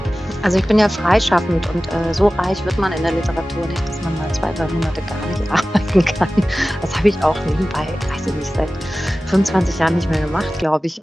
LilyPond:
<<
  \new Staff \with { instrumentName = "Electric grand piano" } { \time 4/4 \key f \phrygian \tempo 4 = 113 <ees' f' aes' c''>4.~ <ees' f' aes' c''>16 <ees' f' aes' c''>8. <ees' f' aes' c''>4 <ees' f' aes' c''>8 | <f' aes' des'' f''>4.~ <f' aes' des'' f''>16 <f' aes' des'' f''>8. r8 <f' aes' des'' f''>4 | <ees' aes' c'' ees''>4.~ <ees' aes' c'' ees''>16 <ees' aes' c'' ees''>8. r8 <ees' aes' c'' ees''>4 | <ges' aes' bes' des''>4.~ <ges' aes' bes' des''>16 <ges' aes' bes' des''>8. r8 <ges' aes' bes' des''>4 |
<ees' f' aes' c''>4.~ <ees' f' aes' c''>16 <fes' ges' bes' des''>8. <fes' ges' bes' des''>4 <fes' ges' bes' des''>8 | }
  \new Staff \with { instrumentName = "Analog synth pad" } { \time 4/4 \key f \phrygian << { aes'1~ | aes'1 | <aes ees''>1 | r1 |
r2 bes'2 | } \\ { <ees' f'>1 | <des' f'>1 | c''1 | <bes ges'>1 |
<ees' f'>2 <fes' ges'>2 | } >> }
  \new Staff \with { instrumentName = "Fingered electric bass" } { \clef bass \time 4/4 \key f \phrygian f,,16 f,,16 f,,16 f,,16 ees,16 ees,16 ees,16 ees,16 f,16 f,16 f,16 f,16 f,,16 f,,16 f,,16 f,,16 | des,16 des,16 des,16 des,16 des,16 aes,,16 des,16 des,16 des,16 des,16 des,16 des,16 des,16 aes,,16 des,16 des,16 | aes,,16 aes,,16 aes,,16 aes,,16 ges,,16 ges,,16 ges,,16 ges,,16 aes,16 aes,16 aes,16 aes,16 aes,,16 aes,,16 aes,,16 aes,,16 | ges,,16 ges,,16 ges,,16 ges,,16 ges,,16 ges,16 ges,,16 ges,,16 ges,,16 ges,,16 ges,,16 ges,,16 ges,,16 ges,16 ges,,16 ges,,16 |
f,,16 f,,16 f,,16 f,,16 ees,16 ees,16 ees,16 ees,16 ges,16 ges,16 ges,16 ges,16 ges,,16 ges,,16 ges,,16 ges,,16 | }
  \new DrumStaff \with { instrumentName = "Drums" } \drummode { \time 4/4 <hh bd>16 hh16 hh16 <hc hh>16 <hc hh bd>16 hh16 hh16 hh16 <hh bd>16 hh16 hh16 <hh bd>16 <hc hh bd>16 hh16 hh16 hh16 | <hh bd>16 hh16 hh16 hh16 <hc hh bd>16 hh16 hh16 hh16 <hh bd>16 hh16 hh16 hh16 <hc hh bd>16 hh16 hh16 hh16 | <hh bd>16 hh16 hh16 <hc hh>16 <hc hh bd>16 hh16 hh16 hh16 <hh bd>16 hh16 hh16 <hh bd>16 <hc hh bd>16 hh16 hh16 hh16 | <hh bd>16 hh16 hh16 hh16 <hc hh bd>16 hh16 hh16 hh16 <hh bd>16 hh16 hh16 hh16 <hc hh bd>16 hh16 hh16 hh16 |
<hh bd>16 hh16 hh16 <hc hh>16 <hc hh bd>16 hh16 hh16 hh16 <hh bd>16 hh16 <hc hh>16 <hh bd>16 <hc hh bd>16 hh16 hh16 hh16 | }
>>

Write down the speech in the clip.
Also ich bin ja freischaffend und äh, so reich wird man in der Literatur nicht, dass man mal zwei, drei Monate gar nicht arbeiten kann. Das habe ich auch nebenbei, weiß ich nicht, seit 25 Jahren nicht mehr gemacht, glaube ich.